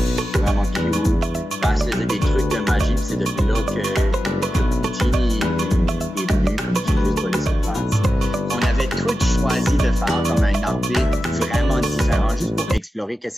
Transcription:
Already playing: tuba B1, tine electric piano F#3 B3 D4 B4
0.06 shaker
0.18 clean electric guitar A4, high agogo, shaker
0.34 tuba D2, clean electric guitar B4, finger snap, kick, cross-stick, shaker
0.47 clean electric guitar D5, kick, high agogo, low woodblock, shaker
0.64 shaker
0.74 tuba E2, tine electric piano G3 D4 E4, finger snap, cross-stick, shaker
0.79 tine electric piano B4
0.93 high agogo, shaker
1.05 tuba E2, kick, shaker
1.22 clean electric guitar E5, high agogo, shaker
1.35 clean electric guitar E5, shaker
1.51 high agogo, shaker
1.63 tuba D2, finger snap, kick, cross-stick, low woodblock, shaker
1.81 clean electric guitar D5, shaker
1.92 tuba B1, finger snap, cross-stick, shaker
2.09 clean electric guitar B4, high agogo, shaker
2.19 tuba D2, tine electric piano A3 D4 G4, kick, high agogo, shaker
2.24 tine electric piano B4
2.39 shaker
2.51 clean electric guitar A4, high agogo, shaker
2.67 tuba D2, clean electric guitar B4, finger snap, kick, cross-stick, shaker
2.80 clean electric guitar D5, kick, high agogo, low woodblock, shaker
2.97 shaker
3.09 tuba B1, shaker
3.26 high agogo, shaker
3.36 tuba C2, tine electric piano G3 C4 E4, clean electric guitar C5, kick, shaker
3.41 tine electric piano B4
3.55 high agogo, shaker
3.67 tuba G1, clean electric guitar D5, shaker
3.84 high agogo, shaker
3.96 tine electric piano E4 A4, finger snap, kick, cross-stick, low woodblock, shaker
4.13 tine electric piano F#4 B4, clean electric guitar C5, shaker
4.25 tuba F#1, tine electric piano A4 D5, finger snap, cross-stick, shaker
4.42 clean electric guitar B4, tine electric piano B4 E5, high agogo, shaker
4.54 tuba B1, tine electric piano F#3 B3 D4 B4, kick, high agogo, shaker
4.72 shaker
4.84 clean electric guitar A4, high agogo, shaker
5.00 tuba D2, clean electric guitar B4, finger snap, kick, cross-stick, shaker
5.13 clean electric guitar D5, kick, high agogo, low woodblock, shaker
5.30 shaker
5.40 tuba E2, tine electric piano G3 D4 E4, finger snap, cross-stick, shaker
5.45 tine electric piano B4
5.59 high agogo, shaker
5.71 tuba E2, kick, shaker
5.88 clean electric guitar E5, high agogo, shaker
6.01 clean electric guitar E5, shaker
6.17 high agogo, shaker
6.29 tuba D2, finger snap, kick, cross-stick, low woodblock, shaker
6.47 clean electric guitar D5, shaker
6.58 tuba B1, finger snap, cross-stick, shaker
6.76 clean electric guitar B4, high agogo, shaker
6.85 tuba D2, tine electric piano A3 D4 G4, kick, high agogo, shaker
6.90 tine electric piano A4
6.97 tine electric piano B4
7.05 shaker
7.17 clean electric guitar A4, high agogo, shaker
7.33 tuba D2, clean electric guitar B4, finger snap, cross-stick, shaker
7.46 clean electric guitar D5, kick, high agogo, low woodblock, shaker
7.63 tine electric piano E4 A4, shaker
7.75 tuba B1, tine electric piano F#4 B4, shaker
7.92 tine electric piano A4 D5, mid tom, high agogo, shaker
8.02 tuba C2, tine electric piano G3 C4 E4, clean electric guitar C5, kick, mid tom, shaker
8.07 tine electric piano B4
8.21 high agogo, shaker
8.34 tuba G1, clean electric guitar D5, shaker
8.50 high agogo, shaker
8.62 finger snap, kick, cross-stick, clap, low woodblock, shaker
8.80 clean electric guitar C5, shaker
8.91 tuba F#1, finger snap, cross-stick, shaker
9.09 clean electric guitar B4, high agogo, shaker
9.20 tuba B1, tine electric piano F#3 B3 D4 B4, kick, high agogo, shaker
9.38 shaker
9.50 clean electric guitar A4, open hi-hat, high agogo, shaker
9.66 clean electric guitar B4, finger snap, kick, cross-stick, shaker
9.79 clean electric guitar D5, kick, high agogo, low woodblock, shaker
9.96 shaker
10.06 tuba E2, tine electric piano G3 D4 E4, synth pluck D5, finger snap, cross-stick, shaker
10.11 tine electric piano B4
10.25 high agogo, shaker
10.37 kick, shaker
10.54 clean electric guitar E5, high agogo, shaker
10.66 tuba B1, clean electric guitar E5, shaker
10.83 high agogo, shaker
10.95 tuba D2, synth pluck E5, finger snap, kick, cross-stick, clap, shaker
11.13 clean electric guitar D5, shaker
11.24 tuba E2, finger snap, cross-stick, shaker
11.41 clean electric guitar B4, high agogo, shaker
11.51 tuba D2, tine electric piano A3 D4 G4, kick, high agogo, shaker
11.55 tine electric piano A4, synth pluck D5
11.63 tine electric piano B4
11.71 shaker
11.83 clean electric guitar A4, open hi-hat, high agogo, shaker
11.99 clean electric guitar B4, synth pluck B4, finger snap, kick, cross-stick, shaker
12.12 clean electric guitar D5, kick, high agogo, low woodblock, shaker
12.29 shaker
12.41 tuba A1, shaker
12.58 high agogo, shaker
12.68 tuba C2, tine electric piano G3 C4 E4, clean electric guitar C5, kick, shaker
12.73 tine electric piano A4

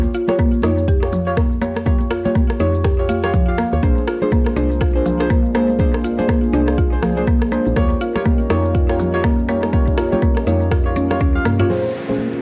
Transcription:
0.04 muted conga, shaker
0.14 synth pluck F4, shaker
0.28 synth stab F4 G4 C#5, cross-stick, muted conga, high conga, low conga, shaker
0.39 synth pluck A#3, kick, high conga, shaker
0.52 muted conga, shaker
0.62 fm bass F2, synth pluck D#4, synth stab F4 G4 C#5, cross-stick, high conga, shaker
0.78 shaker
0.88 synth pluck G4, kick, muted conga, shaker
1.02 synth stab F4 G4 C#5, cross-stick, shaker
1.12 synth pluck F3, muted conga, low conga, shaker
1.27 synth stab F4 G4 C#5, shaker
1.37 synth pluck A#3, kick, cross-stick, muted conga, shaker
1.52 shaker
1.61 synth pluck A#3, synth stab F4 G4 C#5, high conga, shaker
1.76 cross-stick, muted conga, shaker
1.86 synth pluck A#3, synth stab F4 G4 C#5, kick, low conga, shaker
2.01 muted conga, shaker
2.11 synth pluck F4, cross-stick, shaker
2.25 synth stab F4 G4 C#5, muted conga, high conga, low conga, shaker
2.35 synth pluck A#3, kick, high conga, shaker
2.50 cross-stick, muted conga, shaker
2.60 fm bass F2, synth pluck D#4, synth stab F4 G4 C#5, high conga, shaker
2.75 shaker
2.84 synth pluck G4, kick, cross-stick, muted conga, shaker
2.99 synth stab F4 G4 C#5, shaker
3.09 synth pluck F4, muted conga, high conga, shaker
3.24 synth stab F4 G4 C#5, cross-stick, low conga, shaker
3.34 synth pluck F3, kick, muted conga, shaker
3.48 synth stab F4 G4 F5, shaker
3.58 synth pluck A#3, cross-stick, shaker
3.72 fm bass D#2, synth stab F4 G4 C#5, muted conga, shaker
3.83 fm bass A#1, analog synth pad G#3 A#3 D4 F4 A#4, synth pluck A#3, synth stab D4 G#4 C5, kick, low conga, shaker
3.97 muted conga, shaker
4.07 synth pluck F4, cross-stick, shaker
4.22 synth stab D4 G#4 C5, muted conga, high conga, low conga, shaker
4.32 synth pluck A#3, kick, high conga, shaker
4.46 cross-stick, muted conga, shaker
4.56 fm bass C2, synth stab D4 G#4 C5, synth pluck D4, high conga, shaker
4.71 shaker
4.81 synth pluck F4, kick, cross-stick, muted conga, shaker
4.95 synth stab D4 G#4 C5, shaker
5.06 synth pluck F3, muted conga, low conga, shaker
5.20 synth stab D4 G#4 C5, cross-stick, shaker
5.30 synth pluck A#3, kick, muted conga, shaker
5.45 shaker
5.54 synth pluck A#3, synth stab D4 G#4 C5, cross-stick, high conga, shaker
5.70 muted conga, shaker
5.79 synth pluck A#3, synth stab D4 G#4 C5, analog synth pad G#4, kick, low conga, shaker
5.94 cross-stick, muted conga, shaker
6.04 synth pluck F4, shaker
6.18 synth stab D4 G#4 C5, muted conga, high conga, low conga, shaker
6.28 synth pluck A#3, kick, cross-stick, high conga, shaker
6.43 muted conga, shaker
6.53 fm bass C2, synth stab D4 G#4 C5, synth pluck D4, high conga, shaker
6.68 cross-stick, shaker
6.78 synth pluck F4, kick, muted conga, shaker
6.92 synth stab D4 G#4 C5, shaker
7.02 synth pluck F3, cross-stick, muted conga, high conga, shaker
7.17 synth stab D4 G#4 C5, low conga, shaker
7.27 synth pluck A#3, kick, muted conga, shaker
7.42 cross-stick, shaker
7.52 synth pluck A#3, synth stab D4 G#4 C5, shaker
7.66 fm bass A#1, muted conga, shaker
7.76 fm bass D#2, analog synth pad G3 A#3 C#4 D#4 A#4, synth pluck A#3, synth stab F4 G4 C#5, kick, cross-stick, low conga, shaker
7.90 muted conga, shaker
8.01 synth pluck F4, shaker
8.15 synth stab F4 G4 C#5, cross-stick, muted conga, high conga, low conga, shaker
8.25 synth pluck A#3, kick, high conga, shaker
8.40 muted conga, shaker
8.50 fm bass F2, synth pluck D#4, synth stab F4 G4 C#5, cross-stick, high conga, shaker
8.65 shaker
8.75 synth pluck F4, kick, muted conga, shaker
8.89 synth stab F4 G4 C#5, cross-stick, shaker
8.99 synth pluck F3, muted conga, low conga, shaker
9.14 synth stab F4 G4 C#5, shaker
9.24 synth pluck A#3, kick, cross-stick, muted conga, shaker
9.39 shaker
9.48 synth pluck A#3, synth stab F4 G4 C#5, high conga, shaker
9.63 cross-stick, muted conga, shaker
9.73 synth pluck A#3, synth stab F4 G4 C#5, kick, low conga, shaker
9.88 kick, muted conga, shaker
9.98 synth pluck F4, cross-stick, shaker
10.12 synth stab F4 G4 C#5, muted conga, high conga, low conga, shaker
10.22 synth pluck A#3, kick, high conga, shaker
10.37 cross-stick, muted conga, shaker
10.47 fm bass F2, synth pluck D#4, synth stab F4 G4 C#5, high conga, shaker
10.62 shaker
10.71 synth pluck F4, kick, cross-stick, muted conga, shaker
10.86 synth stab F4 G4 C#5, shaker
10.96 synth pluck C#4, muted conga, high conga, shaker
11.11 synth stab F4 G4 C#5, cross-stick, low conga, shaker
11.20 fm bass D#2, synth pluck C#4, kick, muted conga, shaker
11.35 synth stab F4 G4 F5, high tom, shaker
11.45 fm bass G2, synth pluck A#3, cross-stick, mid tom, shaker
11.59 synth pluck F4, synth stab F4 G4 C#5, mid tom, muted conga, shaker
11.70 synth stab A#2 C#4 G#4 C5, analog synth pad G#3 A#3 C#4 F4 A#4, downlifter, low conga
11.84 muted conga
12.09 synth stab A#2 C#4 G#4 C5, muted conga, high conga, low conga
12.18 high conga
12.33 muted conga

